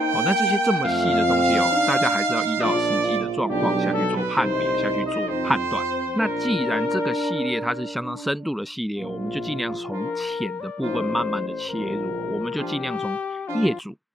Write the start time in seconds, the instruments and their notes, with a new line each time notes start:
Already playing: euphonium A#3, french horn D#4, trumpet G5, cornet G5
0.83 tuba F2, euphonium A3, cornet F5, trumpet F5
1.28 euphonium C4
1.72 euphonium D4, french horn D#4
2.17 euphonium D#4
2.60 tuba A#1, euphonium D4, french horn F4, cornet D5, trumpet D5
3.05 euphonium F4
3.49 tuba B1, euphonium D4, french horn F4, trumpet G4, cornet G4
3.93 cornet A4, trumpet A4
4.16 trumpet B4, cornet B4
4.37 tuba C2, french horn D#4, euphonium D#4, cornet C5, trumpet C5
5.06 trumpet D#5, cornet D#5
5.28 tuba F2, euphonium C4, french horn D#4, trumpet C5, cornet C5
6.19 tuba A#1, euphonium D4, trumpet A#4, cornet A#4
7.12 french horn D4
8.04 french horn D4
8.96 tuba A#1, cornet F4
9.92 euphonium F3, french horn D4, trumpet F4, cornet A#4
10.61 cornet D5
10.82 tuba A1, euphonium F3, french horn D#4, trumpet F4, cornet C5
11.49 cornet C5
11.69 tuba A#1, cornet A#4
12.58 euphonium F3, french horn D4, trumpet F4, cornet G4
13.48 euphonium F3, french horn D4, cornet F4, trumpet F4